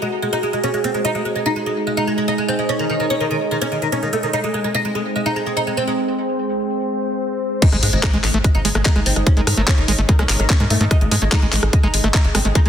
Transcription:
Already playing: G#3 F#4
0.02 G#3
0.22 G#3
0.33 D#4
0.43 G#3
0.53 G#3
0.64 C#4
0.74 G#3
0.84 C4
0.94 G#3
1.05 D#4
1.15 G#3
1.25 G#3
1.36 G#3
1.46 D#4
1.56 G#3
1.66 G#3
1.87 G#3
1.97 D#4
2.07 G#3
2.18 G#3
2.28 D#4
2.38 G#3
2.48 C4
2.59 G#3
2.69 C#4
2.79 D#3
2.90 D#3
3.00 D#3
3.10 C#4
3.20 D#3
3.31 D#3
3.51 D#3
3.62 C#4
3.72 D#3
3.82 D#3
3.92 C#4
4.03 D#3
4.13 A3
4.23 D#3
4.33 C4 D#4
4.44 G#3
4.54 G#3
4.64 G#3
4.75 D#4
4.85 G#3
4.95 G#3
5.16 G#3
5.26 D#4
5.36 G#3
5.46 G#3
5.57 D#4
5.67 G#3
5.77 C4
5.88 G#3
7.62 G#3 D#4, kick, closed hi-hat, crash, impact
7.72 G#1 G#3, cross-stick, closed hi-hat
7.83 G#2 G#3, open hi-hat
7.93 G#1 G#3, closed hi-hat
8.03 D#4, kick, cross-stick, clap, closed hi-hat
8.14 A1 G#3, closed hi-hat
8.24 A1 G#3, cross-stick, clap, open hi-hat
8.34 A1 A3, closed hi-hat
8.44 G#3, kick, cross-stick, closed hi-hat
8.55 G#1 D#4
8.65 G#1 G#3, open hi-hat
8.75 G#1 G#3 A3, cross-stick, closed hi-hat
8.85 G#3 D#4, kick, clap, closed hi-hat
8.96 G#1 G#3, cross-stick, closed hi-hat
9.06 G#1 C4, open hi-hat
9.16 G#1 G#3, cross-stick, closed hi-hat
9.27 C#4, kick, closed hi-hat
9.37 G#1 D#3 G#3, closed hi-hat
9.47 G#2 D#3, cross-stick, open hi-hat
9.57 G#1 D#3 A3
9.68 C#4, kick, cross-stick, clap, closed hi-hat
9.78 G#1 D#3, closed hi-hat
9.88 A1 D#3 G#3, open hi-hat
9.98 G#1 A3, closed hi-hat
10.09 D#3 G#3, kick, closed hi-hat
10.19 C2 G#3 C#4, cross-stick
10.29 G#1 D#3, clap, open hi-hat
10.40 G#1 D#3, cross-stick, closed hi-hat
10.50 C#4, kick, clap, closed hi-hat
10.60 G#2 D#3 G#3, cross-stick, closed hi-hat
10.70 G#2 A3, open hi-hat
10.81 G#2 D#3 A3, closed hi-hat
10.91 D#4, kick, cross-stick, closed hi-hat
11.01 G#1 G#3, closed hi-hat
11.11 G#2 G#3, cross-stick, open hi-hat
11.22 G#1 G#3 A3, closed hi-hat
11.32 G#3 D#4, kick, cross-stick, clap, closed hi-hat
11.42 A1 G#3, closed hi-hat
11.53 A1 G#3, clap, open hi-hat
11.63 A1, cross-stick, closed hi-hat
11.73 G#3, kick, closed hi-hat
11.83 G#1 G#3 D#4, cross-stick
11.94 G#1 G#3, open hi-hat
12.04 G#1 G#3 A3, cross-stick, closed hi-hat
12.14 D#4, kick, clap, closed hi-hat
12.25 G#1 G#3, closed hi-hat
12.35 G#1 G#3 C4, cross-stick, open hi-hat
12.45 G#1 G#3 A3, closed hi-hat
12.55 G#3 D#4, kick, cross-stick, closed hi-hat
12.66 G#1 G#3, closed hi-hat

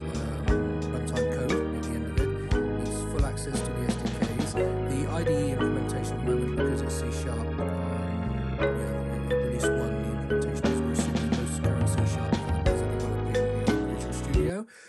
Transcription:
Already playing: E3 A#3 C#4 D#4 E4 G4 A#4 D#5
0.14 D2, closed hi-hat
0.46 D#2 D#3 G#3 B3 D#4 G#4 A#4, kick, closed hi-hat
0.50 B3 D#4 G#4
0.54 B4
0.82 closed hi-hat
1.16 B4, closed hi-hat
1.48 D#2 D#3 G3 A#3 D#4 G4 A#4, cross-stick, closed hi-hat
1.52 A#4
1.83 closed hi-hat
2.18 G1 G4, kick, closed hi-hat
2.50 G#1 G#2 G#3 B3 D#4 G#4 B4, kick, closed hi-hat
2.54 D#3 G#3 B3 G4 G#4
2.61 G#4
2.86 closed hi-hat
3.19 kick, closed hi-hat
3.51 B1 G#3 B3 D#4 G#4 A#4, snare
3.61 B4
3.89 snare
4.05 snare
4.22 G1, snare
4.39 snare
4.54 G#1 G#2 F#3 G#3 B3 D#4 F#4 G4 G#4 A#4
4.60 G#4 C#5
5.26 B4
5.55 B3 D#4 F#4 G#4 A#4
5.59 B3 D#4 G#4
6.23 D2 F#4
6.57 D#2 D#3 A#3 C#4 D#4 G#4 A#4 C#5
7.58 F2 D#3 G#3 C#4 D#4 F4 G#4 A4 C#5
7.65 A3
8.26 C2
8.58 C#2 C#3 E3 G#3 B3 C#4 E4 G#4 A#4 C#5
8.63 C#4 C#5
9.31 B4
9.60 C#4 E4 G#4 A#4 E5
10.30 D2 G#4
10.62 D#2 D#3 A#3 C#4 D#4 G4 A#4 C#5, snare
10.99 snare
11.15 snare
11.32 snare
11.63 C#4 D#4 G4 A#4 C#5, mid tom
11.81 mid tom
11.98 D#5, mid tom
12.15 A#4 G5
12.32 G1 C#5 G5 A#5, snare
12.48 A#4 G5, floor tom
12.64 G#1 G#2 G#3 A#3 B3 D#4 F#4 G#4 A#4 C#5, kick, closed hi-hat
12.71 B3
13.00 closed hi-hat
13.35 B4, closed hi-hat
13.66 B1 B2 A3 C#4 D#4 F#4 G#4 B4, snare, closed hi-hat
14.01 closed hi-hat
14.34 D#2 F#4, kick, closed hi-hat

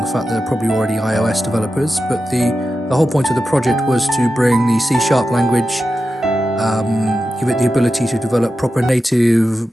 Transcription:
Already playing: B2 F#3 B3 D4 F#5 G5 A5
0.27 F#5
0.70 E5
1.13 F#2 D5
1.97 F#5
2.40 F#3 B3 D4 D5
3.24 A5
3.66 C#3 G5
4.09 A5
4.52 B5
4.94 G3 C#4 E4 A5
5.37 G5
5.79 F#5
6.23 G2 E5
7.07 G5
7.50 G3 C#4 E4 E5
8.82 E2 F#5

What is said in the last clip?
the fact they're probably already iOS developers. But the the whole point of the project was to bring the C sharp language, um, give it the ability to develop proper native